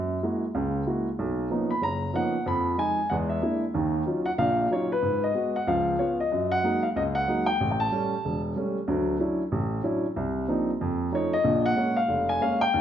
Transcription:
grand piano
Already playing: F#2
0.23 G#3 A#3 E4 F#4
0.55 C#2 C#3
0.86 G#3 A#3 E4 F#4
1.19 B1
1.50 F3 A#3 B3 C#4 D#4
1.71 B5
1.82 F#1 A#5
2.13 F3 A#3 B3 C#4 D#4 F#5
2.46 F2 F3 B5
2.77 F3 G#3 D#4 G#5
3.10 E2 G#3 F#5
3.29 E5
3.42 G#3 A#3 D4 E4
3.74 D#2 D#3
4.06 F#3 C#4 D#4 F4
4.26 F#5
4.38 A#1 A#2 F5
4.70 F#3 C#4 D#4 F4 C#5
4.92 B4
5.02 G#2
5.24 D#5
5.34 G#3 B3 F#4
5.56 F#5
5.67 C#2 F3 F5
5.99 B3 C#4 F4 C#5
6.20 D#5
6.32 F#2
6.52 F#5
6.63 F#3 G#3 A#3 D#4
6.83 F5
6.96 C#2 D#5
7.15 F#5
7.27 F#3 G#3 A#3 D#4
7.46 G5
7.61 A1
7.71 G5
7.80 A5
7.92 G3 A3 C#4
8.25 E1
8.56 G3 A3 C#4
8.88 D2 F#3
9.19 F#3 C#4 D4 E4
9.52 A1
9.83 F#3 C#4 D4 E4
10.16 C2
10.48 F3 A#3 C4 D4 D#4
10.81 F2
11.12 F3 A3 C#4 D#4 C#5
11.33 D#5
11.44 A#1 A#2
11.66 F#5
11.76 G#3 A#3 C#4
11.96 F5
12.08 F1
12.29 G#5
12.41 G#3 A#3 C#4 F5
12.61 G5
12.74 D#2

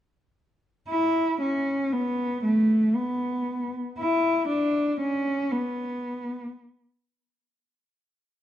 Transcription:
cello
0.88 E4
1.41 C#4
1.92 B3
2.44 A3
2.95 B3
3.99 E4
4.48 D4
5.00 C#4
5.51 B3

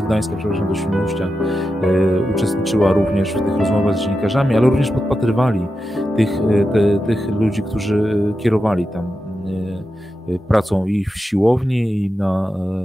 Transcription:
grand piano
0.05 E2
0.50 G3 C#4 E4 G4
0.92 B4
1.40 G3 C#4 E4 G4
1.83 C#5
2.34 G3 C#4 E4 G4
2.81 E2 D5
3.34 A3 C4 D4 G4
3.60 E5
4.53 A3 C4 D4 G4
5.95 A3 C4 D4 G4
6.31 E2
6.37 B2
6.44 G3
6.50 B3
6.57 E4
6.63 G4
6.68 E5

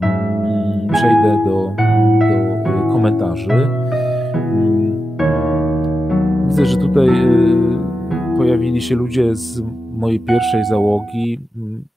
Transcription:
harp
0.02 G#2 E5
0.89 E3 B3 G#4
0.94 G#5
1.78 A2 F#5
2.21 E5
2.65 E3 C#4 F#4
3.49 B2 E5
3.92 D#5
4.34 E3 B3 G#4
5.19 D#2 C#5
6.09 F#3 B3 A4
6.58 B4
7.08 E2 A4
8.10 E3 B3 G#4
10.28 F#5

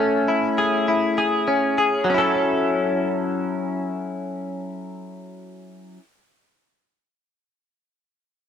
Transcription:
clean electric guitar
Already playing: A3 C#4 E4 A4
0.28 E4
0.58 G#4
0.88 E4
1.18 G#4
1.48 C#4
1.78 G#4
2.04 F#3
2.10 C#4
2.14 E4 A4

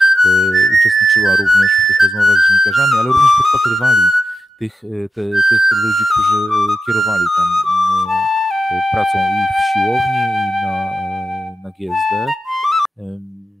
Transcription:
flute
Already playing: G6
0.16 F#6
0.53 A6
0.71 A#6
0.89 A6
1.25 G6
1.45 F#6
1.63 A6
1.99 G6
2.18 F#6
2.35 G6
2.73 F6
2.92 D#6
3.08 D6
3.45 D#6
3.64 F6
3.82 F#6
5.33 G6
5.72 F6
6.11 D#6
6.50 D6
6.68 D#6
6.87 F6
7.26 D#6
7.65 D6
8.08 A5
8.51 G5
11.89 A5
12.27 A#5
12.46 C6
12.64 D6
12.72 E6
12.79 D6

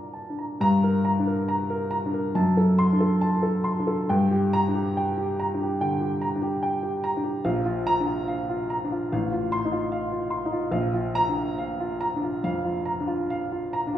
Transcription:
grand piano
Already playing: D3 D4 A#4 D5 A5 A#5
0.13 A5
0.30 D4
0.39 A#5
0.61 G2 A#5
0.84 A#4
1.05 A#5
1.19 D4
1.27 A#4
1.48 A#5
1.70 A#4
1.91 A#5
2.06 D4
2.14 A#4
2.35 F#2 A5
2.57 A4
2.78 C6
2.93 D4
3.00 A4
3.21 A5
3.43 A4
3.64 C6
3.79 D4
3.87 A4
4.09 G2 G5
4.31 G4
4.53 A#5
4.68 D4
4.75 G4
4.97 G5
5.18 G4
5.40 A#5
5.54 D4
5.62 G4
5.81 D3 G5
6.01 G4
6.22 A#5
6.36 D4
6.42 G4
6.63 G5
6.83 G4
7.04 A#5
7.17 D4
7.24 G4
7.45 A#1 F5
7.65 F4
7.87 A#5
8.00 D4
8.07 F4
8.28 F5
8.49 F4
8.70 A#5
8.84 D4
8.92 F4
9.12 A1 F5
9.32 F4
9.52 C6
9.65 D#4
9.72 F4
9.92 F5
10.12 F4
10.30 C6
10.45 D#4
10.52 F4
10.71 A#1 F5
10.94 F4
11.15 A#5
11.29 D4
11.37 F4
11.58 F5
11.80 F4
12.01 A#5
12.16 D4
12.24 F4
12.44 F2 F5
12.64 F4
12.86 A#5
13.00 D4
13.07 F4
13.30 F5
13.52 F4
13.73 A#5
13.87 D4
13.94 F4

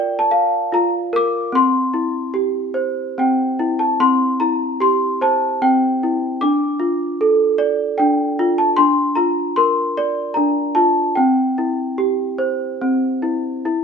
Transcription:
celesta
Already playing: F4 A#4 D5 G5
0.19 A5
0.31 F5
0.72 F4 A#5
1.13 A#4 D6
1.52 C4 C6
1.94 E4
2.34 G4
2.74 C5
3.18 C4 G5
3.59 E4
3.79 A5
4.00 C4 C6
4.40 E4 A#5
4.80 G4 C6
5.21 C5 A5
5.62 C4 G5
6.03 E4
6.41 D4 D6
6.80 F4
7.21 A4
7.58 D5
7.98 D4 G5
8.39 F4
8.58 A5
8.76 D4 C6
9.15 F4 A#5
9.56 A#4 C6
9.97 D5
10.34 D4 A#5
10.75 F4 A5
11.15 C4 G5
11.58 E4
11.98 G4
12.38 C5
12.81 C4
13.22 E4
13.65 E4

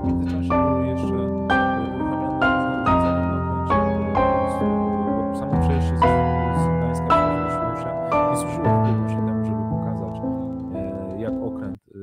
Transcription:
grand piano
0.03 F2
0.50 C3 D5 A5 D6
1.03 G3
1.50 C4 G5 D6 G6
2.00 D#4
2.41 C4 F5 C6 F6
2.86 F2 D#5 A#5 D#6
3.29 C3
3.70 G#3 C#5 G#5 C#6
4.15 C#4 C5 G5 C6
4.61 G#3
5.07 C#4
5.53 E2
6.02 B2 B4 F5 B5
6.56 E3
7.10 D4 E5 B5 E6
7.61 E4
8.12 D4 D5 A5 D6
8.65 A2 A4 E5 A5
9.18 A3
9.71 E3
10.23 C4
10.74 E4
11.27 C4

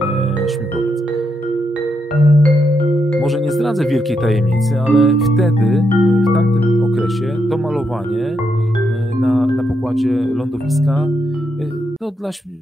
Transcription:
marimba
0.01 C3
0.37 A#4
0.72 F4
1.08 A#4
1.43 F4
1.76 A#4
2.11 D3
2.45 C5
2.80 F4
3.13 C5
3.48 F4
3.83 C5
4.18 A#2
4.52 A3
4.86 A3 D4
5.21 A#2
5.57 G3
5.91 G3 F4
6.26 A#2
6.63 F4
6.99 E4
7.35 F4
7.70 E4
8.04 F4
8.39 A2
8.75 G4
9.12 C4
9.49 G4
9.86 C4
10.23 G4
10.61 D3
10.96 F4
11.34 E4
11.71 F4

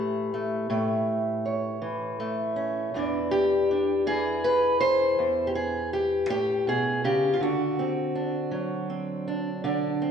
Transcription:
steel-string acoustic guitar
Already playing: A2 E3 A3 G4
0.34 A3
0.70 A2 A3
1.45 C#5
1.82 E3
2.20 A3
2.56 C#4
2.94 E2 E3 D4 D5
3.31 G4
3.71 D4
4.06 E3 G#4
4.44 B4
4.81 C5
5.19 E2
5.47 G4
5.55 G#4
5.93 G4
6.29 A2 G4
6.67 B2 G#4
7.04 C#3 G4
7.33 F4
7.40 D3 F#4
7.79 C4
8.15 D4
8.51 F#3
8.90 C4
9.28 D4
9.64 D3 D4
10.02 C4

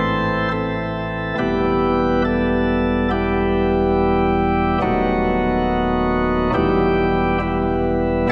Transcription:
pipe organ
Already playing: A1 A2 E3 A3 C4 E4 A4 C5
0.51 C4 E4 A4
1.38 E1 E2 E3 G3 B3 E4 G4 B4
2.25 A4
3.11 B3 E4 G4
4.82 D#1 D#2 F#3 A3 B3 D#4 F#4
6.54 E1 E2 E3 G3 B3 E4 G4
7.40 G3 B3 E4

